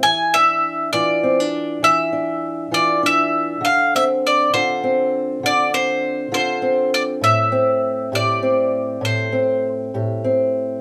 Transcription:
<<
  \new Staff \with { instrumentName = "Mandolin" } { \time 12/8 \key a \minor \tempo 4. = 67 gis''8 e''4 d''4. e''4. d''8 e''4 | f''8 e''8 d''8 c''4. d''8 c''4 c''4 d''8 | e''4. d''4. c''4 r2 | }
  \new Staff \with { instrumentName = "Steel-string acoustic guitar" } { \time 12/8 \key a \minor << { r8 d'4 f'8 c'16 d'4~ d'16 d'4 f'8 d'4 | r8 c'4 f'8 c'4. c'4 f'8 c'4~ | c'8 c'4 g'8 c'4. c'4 g'8 c'4 | } \\ { e4. e4. e4. e4. | d4. d4. d4. d4. | a,4. a,4. a,4. a,4. | } >> }
>>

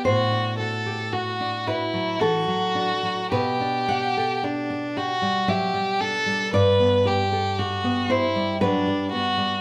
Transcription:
<<
  \new Staff \with { instrumentName = "Violin" } { \time 3/4 \key g \major \tempo 4 = 56 fis'8 a'8 fis'8 e'8 fis'4 | g'4 d'8 fis'8 g'8 a'8 | b'8 g'8 fis'8 e'8 d'8 fis'8 | }
  \new Staff \with { instrumentName = "Nylon-string guitar" } { \time 3/4 \key g \major << { c''4. b'8 a'4 | b'8 fis''4. e''4 | d''4. c''8 b'4 | } \\ { a,16 d'16 fis'16 g'16 fis'16 d'16 fis'16 fis16 e16 fis16 d'16 fis16 | b,16 d'16 g'16 a'16 g'16 d'16 g'16 g16 fis16 g16 d'16 g16 | g,16 b16 g'16 a'16 g'16 b16 g'16 g16 fis16 g16 b16 g16 | } >> }
>>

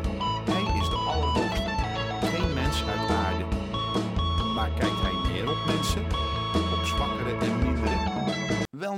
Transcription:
<<
  \new Staff \with { instrumentName = "Lead electric guitar" } { \time 4/4 \key a \mixolydian \tempo 4 = 139 \tuplet 3/2 { r8 b''8 r8 cis'''8 a''8 cis'''8 b''8 fis''8 b''8 a''8 e''8 a''8 } | \tuplet 3/2 { fis''8 cis''8 fis''8 e''8 b'8 a'8~ } a'4. r8 | r8 cis'''8 r8 cis'''8 cis'''8 r8 cis'''8 cis'''8 | r8 cis'''8 cis'''8 r8 cis'''8 cis'''4.~ |
cis'''4. r8 a''8 fis''8 e''8 e''8 | }
  \new Staff \with { instrumentName = "Tonewheel organ" } { \time 4/4 \key a \mixolydian <e a cis'>1 | <a cis' e'>1~ | <a cis' e'>1 | <a e' cis''>1~ |
<a e' cis''>1 | }
  \new Staff \with { instrumentName = "Picked electric bass" } { \clef bass \time 4/4 \key a \mixolydian g,8 a,,8 a,8 e,8 a,,8 dis,8 a,,8 g,8 | a,,8 a,,8 a,,8 e,8 d,8 a,,8 e,4 | g,8 a,,8 a,8 e,8 a,,8 dis,8 a,,8 g,8 | a,,8 a,,8 a,,8 e,8 d,8 a,,8 e,4 |
g,8 a,,8 a,8 d,4 g,4 a,,8 | }
  \new DrumStaff \with { instrumentName = "Drums" } \drummode { \time 4/4 <cymc bd>4 <cymc sn>8 bd16 sn16 <cymc bd>4 <cymc sn>8 bd8 | <cymc bd>4 <cymc sn>8 bd8 <cymc bd>4 <cymc sn>4 | <cymc bd>4 <cymc sn>8 bd8 <cymc bd>4 <cymc sn>8 bd8 | <cymc bd>4 <cymc sn>8 bd8 <cymc bd>4 <cymc sn>4 |
<cymc bd>4 <cymc sn>8 bd16 sn16 sn16 bd8 toml16 sn8 sn16 sn16 | }
>>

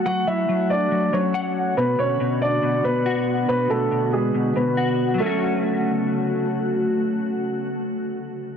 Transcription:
<<
  \new Staff \with { instrumentName = "Grand piano" } { \time 4/4 \key fis \minor \tempo 4 = 140 <fis' fis''>8 <e' e''>4 <d' d''>4 <cis' cis''>4. | <b b'>8 <cis' cis''>4 <d' d''>4 <b b'>4. | <b b'>8 <a a'>4 <gis gis'>4 <b b'>4. | a2. r4 |
r1 | }
  \new Staff \with { instrumentName = "Ambient pad" } { \time 4/4 \key fis \minor <a fis'>1 | <d b fis'>1~ | <d b fis'>1 | <cis a fis'>1~ |
<cis a fis'>1 | }
  \new Staff \with { instrumentName = "Clean electric guitar" } { \clef bass \time 4/4 \key fis \minor <fis fis''>8 fis8 fis4 fis8 fis8 fis''4 | b,8 b,8 b,4 b,8 b,8 fis'4 | b,8 b,8 b,4 b,8 b,8 fis'4 | <fis a cis' fis'>1~ |
<fis a cis' fis'>1 | }
>>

